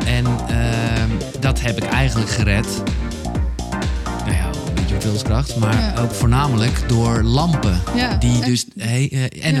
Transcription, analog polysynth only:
0.25 G3 D4 D#4 F4 A#4
0.62 G3 C4 D4 D#4 A4
1.10 G3 C4 D4 D#4 A#4
1.44 G3 C4 D4 F4 A#4
1.81 G3 C4 D4 F4 C5
2.16 G3 A#3 D4 F4 A4
2.53 G3 A#3 D4 F4 G4
3.01 G3 A#3 D4 F4 A4
3.35 G3 D4 D#4 F4 A#4
3.72 G3 D4 D#4 F4 C5
4.06 G3 D4 D#4 F4 A#4
4.43 G3 C4 D4 D#4 A4
4.91 G3 C4 D4 D#4 A#4
5.25 G3 C4 D4 F4 A#4
5.62 G3 C4 D4 F4 C5
5.96 G3 A#3 D4 F4 A4
6.34 G3 A#3 D4 F4 G4
6.81 G3 A#3 D4 F4 A4
7.16 G3 D4 D#4 F4 A#4
7.53 G3 D4 D#4 F4 C5
7.87 G3 D4 D#4 F4 A#4
8.24 G3 C4 D4 D#4 A4

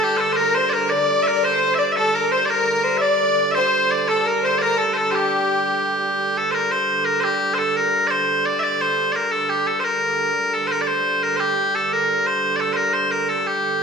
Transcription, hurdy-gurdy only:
Already playing: G2 D3
1.96 G2 D3
6.17 G2 D3
10.35 G2 D3

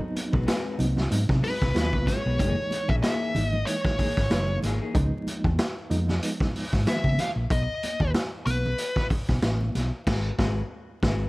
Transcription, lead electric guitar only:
1.44 B4
2.07 C#5
2.89 E5
3.03 E5
3.50 D#5
3.66 C#5
6.89 E5
7.20 F5
7.52 D#5
8.47 B4

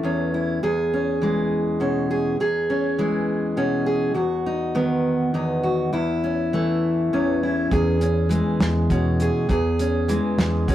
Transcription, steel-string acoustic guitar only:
Already playing: E3 A3 E4
0.03 E2 C#4
0.34 E4
0.63 E2 G#4
0.94 C#4
1.22 E3 G#3
1.80 B2 C#4
2.11 G#4
2.40 E2 G#4
2.70 C#4
2.98 E3 G#3
3.57 B2 C#4
3.86 G#4
4.14 E2 F#4
4.46 D#4
4.75 D#3 B3
5.34 E2 D#4
5.63 F#4
5.93 E2 E4
6.24 C#4
6.53 E3 A3
7.13 E2 C#4
7.43 E4
7.71 E2 G#4
8.02 C#4
8.29 E3 G#3
8.90 B2 C#4
9.22 G#4
9.49 E2 G#4
9.80 C#4
10.08 E3 G#3
10.68 B2 C#4

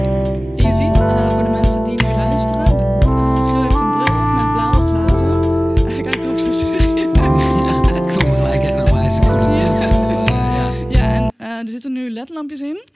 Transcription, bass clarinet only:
Already playing: G3
0.63 A3
2.01 A3
2.70 G3
3.05 C4
3.74 D4
4.77 E4
6.15 E4
7.20 C4
7.89 F3
8.23 G3
8.92 A3
10.30 B3
10.99 A3

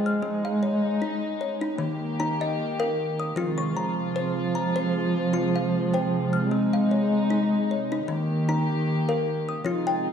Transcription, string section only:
Already playing: G#3 F4
0.23 D#4
1.81 D#3 A#3 G4
3.37 C3 G#3 F4
6.53 D#4
8.08 D#3 A#3 G4
9.67 C3 G#3 F4

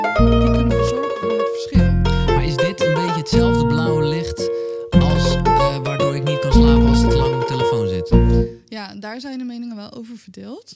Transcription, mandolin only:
0.04 F5
0.16 D#5
0.27 D#5
0.32 D#5
0.41 D#5
0.47 D#5
0.54 D#5
0.71 C#5
0.79 C#5
0.87 C#5
0.97 C#5
1.03 C#5
1.10 C#5
1.16 C#5
1.23 C#5
1.30 C#5
1.39 C#5
1.79 C5
2.05 A#4
2.28 A4
2.59 C5
2.81 C5
2.96 A#4
3.08 A4
3.34 A#4
4.92 C5
5.01 C5
5.10 C5
5.15 C5
5.25 C5
5.31 C5
5.45 A4
5.60 C#5
5.86 D#5
6.00 C#5
6.27 C5
6.51 A#4
6.59 A#4
6.67 A#4
6.76 A#4
6.81 A#4
6.87 A#4
6.93 A#4
7.04 A#4
7.11 A#4
7.19 A#4
7.25 A#4
7.33 A#4
7.42 A#4
7.46 A#4
7.53 A#4
7.59 A#4

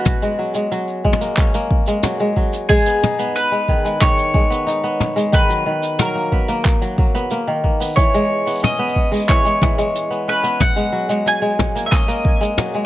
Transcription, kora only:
Already playing: E3 G#3 B3 C#4
0.22 G#3
0.39 F#3
0.55 G#3
0.72 F#3
1.04 G#3
1.21 A#3
1.38 C#4
1.55 A#3
1.88 G#3
2.04 F#3
2.20 G#3
2.36 F#3
2.69 G#3
2.86 B3
3.03 D#4
3.19 B3
3.52 G#3
3.69 D#3
3.85 G#3
4.01 D#3
4.34 G#3
4.50 B3
4.67 D#4
4.84 B3
5.16 G#3
5.32 D#3
5.49 F#3
5.66 D#3
5.99 F#3
6.15 A#3
6.32 B3
6.49 A#3
6.82 F#3
6.99 F#3
7.15 B3
7.31 A#3
7.47 D#3
7.64 A#3
7.80 B3
7.97 E3
8.14 G#3
8.47 B3
8.63 C#4
8.79 B3
9.12 G#3
9.29 E3
9.45 G#3
9.62 E3
9.78 G#3
10.11 B3
10.28 C#4
10.44 B3
10.76 G#3
10.92 F#3
11.09 G#3
11.26 F#3
11.42 G#3
11.75 A#3
11.92 C#4
12.08 A#3
12.41 G#3
12.58 F#3
12.75 G#3

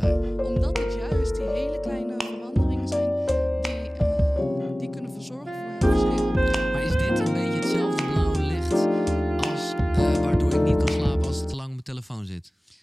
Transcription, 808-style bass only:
0.03 G1
0.57 G1
1.12 G1
2.56 F#2
3.29 D2
4.01 D2
4.19 C#2
5.82 G#1
6.35 G#1
6.90 G#2
8.17 G#1
8.35 D#2
9.07 D#2
9.80 D#2
10.34 D#2
10.70 D#2
11.06 D#2

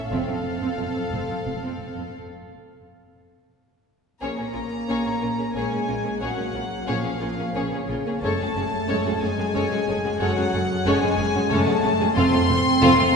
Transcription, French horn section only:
0.11 A3 C4
4.23 A#3
5.57 G#3
6.22 F#3
6.88 F3
7.55 C#3
8.24 A3
9.22 G#3
10.21 F#3
10.88 G#3
11.52 A3
12.18 C4

